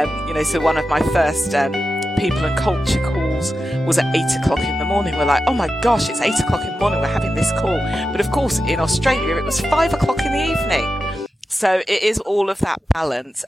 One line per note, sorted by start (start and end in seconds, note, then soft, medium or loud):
0.04 1.17 G1 medium
0.04 0.47 G3 medium
0.04 0.47 D4 medium
0.04 0.47 G4 medium
0.04 0.45 B4 medium
0.04 0.57 D5 medium
0.46 0.60 D4 soft
0.46 0.60 G4 soft
0.46 0.60 B4 soft
0.59 1.03 G3 medium
0.59 1.03 D4 medium
0.59 1.02 G4 medium
0.59 0.88 B4 medium
0.59 1.00 B4 medium
0.89 1.76 B4 medium
1.01 1.32 D4 soft
1.01 1.31 G4 soft
1.01 1.30 B4 soft
1.17 1.41 D2 medium
1.31 1.44 D4 soft
1.31 1.46 G4 soft
1.31 1.45 B4 soft
1.45 2.18 G2 medium
1.45 1.72 G3 medium
1.45 1.72 D4 medium
1.45 1.73 G4 medium
1.45 1.74 B4 medium
1.73 2.00 G3 medium
1.73 2.01 D4 medium
1.73 2.01 G4 medium
1.73 2.02 B4 medium
1.73 2.26 F#5 medium
2.01 2.16 G3 medium
2.01 2.16 D4 medium
2.01 2.16 G4 medium
2.01 2.15 B4 medium
2.17 2.31 D4 soft
2.17 2.31 G4 soft
2.17 2.31 B4 soft
2.29 3.43 C2 medium
2.29 2.73 C3 medium
2.29 2.73 E3 medium
2.29 2.73 G3 medium
2.29 2.73 C4 medium
2.29 2.72 E4 medium
2.29 2.71 C5 medium
2.29 2.76 E5 medium
2.72 2.86 G3 soft
2.72 2.86 C4 soft
2.72 2.86 E4 soft
2.72 2.86 C5 soft
2.76 2.89 D5 medium
2.86 3.29 C3 medium
2.86 3.29 E3 medium
2.86 3.29 G3 medium
2.86 3.29 C4 medium
2.86 3.29 E4 medium
2.86 3.13 C5 medium
2.86 3.29 C5 medium
3.15 4.02 C5 medium
3.30 3.59 G3 soft
3.30 3.58 C4 soft
3.30 3.57 E4 soft
3.30 3.56 C5 soft
3.43 3.67 G2 medium
3.57 3.70 G3 soft
3.57 3.71 C4 soft
3.57 3.72 E4 medium
3.57 3.71 C5 medium
3.71 4.44 C3 medium
3.71 3.99 G3 medium
3.71 3.99 C4 medium
3.71 4.00 E4 medium
3.71 4.00 C5 medium
4.00 4.28 C3 medium
4.00 4.28 E3 medium
4.00 4.26 G3 medium
4.00 4.27 C4 medium
4.00 4.27 E4 medium
4.00 4.28 C5 medium
4.00 4.53 G5 medium
4.27 4.42 G3 medium
4.27 4.42 C4 medium
4.27 4.41 E4 medium
4.27 4.40 C5 medium
4.41 4.57 G3 soft
4.41 4.56 C4 soft
4.41 4.56 E4 medium
4.41 4.56 C5 medium
4.56 5.69 D2 medium
4.56 4.98 D3 medium
4.56 4.99 A3 medium
4.56 4.98 D4 medium
4.56 4.97 F#4 medium
4.56 4.96 A4 medium
4.56 5.12 F#5 medium
4.97 5.12 D4 soft
4.97 5.12 F#4 soft
4.97 5.12 A4 medium
5.12 5.54 D3 medium
5.12 5.55 A3 medium
5.12 5.55 D4 medium
5.12 5.54 F#4 medium
5.12 5.53 A4 medium
5.12 5.68 F#5 medium
5.54 5.84 D4 soft
5.54 5.83 F#4 soft
5.54 5.81 A4 soft
5.69 5.93 A1 loud
5.69 6.25 E5 medium
5.83 5.97 D4 soft
5.83 5.98 F#4 soft
5.83 5.97 A4 soft
5.97 6.69 D3 medium
5.97 6.11 A3 medium
5.97 6.12 D4 medium
5.97 6.11 F#4 medium
5.97 6.10 A4 medium
6.11 6.23 D4 soft
6.11 6.24 F#4 soft
6.11 6.25 A4 soft
6.23 6.52 D3 medium
6.23 6.50 A3 medium
6.23 6.52 D4 medium
6.23 6.52 F#4 medium
6.23 6.54 A4 medium
6.23 6.81 F#5 medium
6.52 6.66 A3 medium
6.52 6.67 D4 medium
6.52 6.67 F#4 medium
6.52 6.66 A4 medium
6.67 6.79 D4 soft
6.67 6.80 F#4 soft
6.67 6.79 A4 soft
6.79 7.93 A1 medium
6.79 7.22 A2 medium
6.79 7.22 E3 medium
6.79 7.23 A3 medium
6.79 7.23 C#4 medium
6.79 7.22 E4 medium
6.79 7.21 A4 medium
6.79 7.36 E5 medium
7.22 7.36 A3 soft
7.22 7.37 C#4 soft
7.22 7.37 E4 soft
7.22 7.37 A4 soft
7.37 7.79 A2 medium
7.37 7.79 E3 medium
7.37 7.80 A3 medium
7.37 7.80 C#4 medium
7.37 7.80 E4 medium
7.37 7.78 A4 medium
7.37 7.66 E5 medium
7.67 8.46 F#5 medium
7.80 7.92 A3 soft
7.80 7.93 C#4 soft
7.80 7.94 E4 soft
7.80 7.94 A4 soft
7.93 8.17 D2 medium
7.93 8.07 D3 medium
7.93 8.07 A3 medium
7.93 8.08 D4 medium
7.93 8.08 F#4 medium
7.93 8.07 A4 medium
8.08 8.21 D4 soft
8.08 8.21 F#4 soft
8.08 8.22 A4 soft
8.20 8.47 C2 medium
8.20 8.35 A3 medium
8.20 8.36 D4 medium
8.20 8.36 F#4 medium
8.20 8.34 A4 medium
8.35 8.49 D4 soft
8.35 8.50 F#4 soft
8.35 8.50 A4 soft
8.49 8.75 B1 medium
8.49 8.78 D3 medium
8.49 8.76 A3 medium
8.49 8.76 D4 medium
8.49 8.77 F#4 medium
8.49 8.78 A4 medium
8.77 9.03 A1 medium
8.77 8.91 A3 medium
8.77 8.91 D4 medium
8.77 8.90 F#4 medium
8.77 8.89 A4 medium
8.90 9.05 D4 soft
8.90 9.06 F#4 soft
8.90 9.05 A4 medium
9.05 10.02 G1 loud
9.05 9.20 G3 medium
9.05 9.20 D4 medium
9.05 9.18 G4 medium
9.05 9.17 B4 medium
9.05 9.53 D5 medium
9.18 9.60 D4 soft
9.18 9.60 G4 soft
9.18 9.60 B4 medium
9.53 9.64 C5 medium
9.60 9.88 G3 medium
9.60 9.88 D4 medium
9.60 9.89 G4 medium
9.60 9.89 B4 medium
9.64 10.21 F5 medium
9.89 10.03 G3 medium
9.89 10.04 D4 medium
9.89 10.03 G4 medium
9.89 10.01 B4 medium
10.02 10.33 D4 soft
10.02 10.31 G4 soft
10.02 10.30 B4 medium
10.17 11.13 G1 medium
10.17 10.45 G5 loud
10.31 10.45 D4 soft
10.31 10.46 G4 soft
10.31 10.45 B4 medium
10.46 10.70 G3 medium
10.46 10.71 D4 medium
10.46 10.73 G4 medium
10.46 10.73 B4 medium
10.46 10.75 E5 medium
10.72 10.99 G3 medium
10.72 11.00 D4 medium
10.72 11.01 G4 medium
10.72 11.02 B4 medium
10.72 11.00 D5 medium
11.01 11.15 G3 medium
11.01 11.16 D4 medium
11.01 11.15 G4 medium
11.01 11.14 B4 medium
11.01 11.09 D5 medium
11.15 11.26 D4 soft
11.15 11.26 G4 soft
11.15 11.26 B4 medium